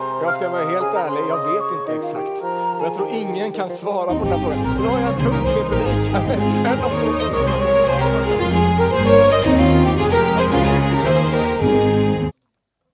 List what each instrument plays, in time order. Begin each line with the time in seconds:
Already playing: bassoon C3
0.00 clarinet C5, flute C6
0.27 clarinet F5, flute F6
0.54 clarinet D#5, flute D#6
0.80 bassoon C#3, clarinet G#4, flute G#5
0.94 clarinet A#4, flute A#5
1.07 clarinet C5, flute C6
1.33 clarinet D#5, flute D#6
1.60 clarinet C#5, flute C#6
1.87 bassoon D#3, clarinet D#4, flute D#5
2.00 clarinet F4, flute F5
2.14 clarinet G4, flute G5
2.41 bassoon F3, clarinet A#4, flute A#5
2.79 clarinet G#4, flute G#5
2.98 bassoon D#3, clarinet G4, flute G5
3.54 bassoon D#3
3.69 bassoon F3
3.83 bassoon G3
4.09 double bass section D#2, cello section D#2, viola section C4, violin section C4 D#4, french horn section D#4, clarinet D#4, flute D#5
4.23 double bass section G1, cello section G2, violin section D#4 G4, french horn section G4, clarinet G4, flute G5
4.51 cello section G#2, violin section F4 G#4, clarinet G#4, french horn section G#4, flute G#5
4.63 double bass section A#1, cello section A#2, violin section G4 A#4, french horn section A#4, clarinet A#4, flute A#5
4.77 double bass section C2, cello section C3, violin section G#4 C5, french horn section C5, clarinet C5, flute C6
5.05 cello section C#3, violin section A#4 C#5, clarinet C#5, french horn section C#5, flute C#6
5.17 double bass section C2, cello section C3, timpani D#3, viola section D#4, violin section G#4 C5, french horn section C5, clarinet C5, flute C6
5.31 cello section A#2, violin section G4 A#4, french horn section A#4, clarinet A#4, flute A#5
5.43 double bass section C2, cello section C3, violin section G#4 C5, french horn section C5, clarinet C5, flute C6
5.70 double bass section A#1, cello section A#2, violin section G4 A#4, french horn section A#4, clarinet A#4, flute A#5
5.84 double bass section G#1, cello section G#2, violin section F4 G#4, french horn section G#4, clarinet G#4, flute G#5
6.12 cello section G2, violin section D#4 G4, french horn section G4, clarinet G4, flute G5
6.24 double bass section G#1, timpani G#2, cello section G#2, violin section C4 D#4, viola section C4, french horn section D#4, clarinet D#4, flute D#5
6.38 violin section F4 G#4, french horn section G#4, clarinet G#4, flute G#5
6.64 violin section G4 A#4, french horn section A#4, clarinet A#4, flute A#5
6.79 double bass section D#2, cello section D#2, viola section D#4, violin section G#4 C5, french horn section C5, clarinet C5, flute C6
6.92 violin section A#4 C#5, french horn section C#5, clarinet C#5, flute C#6
7.19 violin section C5 D#5, french horn section D#5, clarinet D#5, flute D#6
7.32 double bass section C2, cello section C3, viola section G#3, violin section A#4 C#5, french horn section C#5, clarinet C#5, flute C#6
7.46 violin section G#4 C5, clarinet C5, french horn section C5, flute C6
7.60 violin section A#4 C#5, clarinet C#5, french horn section C#5, flute C#6
7.85 double bass section C2, cello section C3, violin section G#4 C5, french horn section C5, clarinet C5, flute C6
7.98 violin section G4 A#4, clarinet A#4, french horn section A#4, flute A#5
8.25 violin section F4 G#4, clarinet G#4, french horn section G#4, flute G#5
8.38 double bass section F1, cello section F2, violin section C#4 F4, french horn section F4, clarinet F4, flute F5
8.52 violin section F4 G#4, clarinet G#4, french horn section G#4, flute G#5
8.78 violin section G4 A#4, french horn section A#4, clarinet A#4, flute A#5
8.92 double bass section G1, cello section G2, viola section A#3, violin section G#4 C5, french horn section C5, clarinet C5, flute C6
9.05 violin section A#4 C#5, french horn section C#5, clarinet C#5, flute C#6
9.31 violin section C5 D#5, clarinet D#5, french horn section D#5, flute D#6
9.44 double bass section D#2, cello section D#2, timpani D#3, violin section C4 D#4, viola section C4, french horn section D#4, clarinet D#4, flute D#5
9.58 violin section C#4 F4, clarinet F4, french horn section F4, flute F5
9.85 violin section D#4 G4, clarinet G4, french horn section G4, flute G5
9.97 double bass section F1, cello section F2, viola section G#3, violin section F4 G#4, french horn section G#4, clarinet G#4, flute G#5
10.11 violin section G4 A#4, french horn section A#4, clarinet A#4, flute A#5
10.38 violin section G#4 C5, clarinet C5, french horn section C5, flute C6
10.51 double bass section C#2, cello section C#3, violin section C#4 F4, clarinet F4, french horn section F4, flute F5
10.65 violin section F4 G#4, clarinet G#4, french horn section G#4, flute G#5
10.92 violin section G4 A#4, clarinet A#4, french horn section A#4, flute A#5
11.05 double bass section D#2, cello section D#3, viola section A#3, violin section G#4 C5, clarinet C5, french horn section C5, flute C6
11.32 violin section G4 A#4, clarinet A#4, french horn section A#4, flute A#5
11.60 double bass section G#1, cello section G#2, timpani G#2, viola section C4, violin section D#4 G#4, clarinet G#4, french horn section G#4, flute G#5
12.16 double bass section D#2, cello section D#2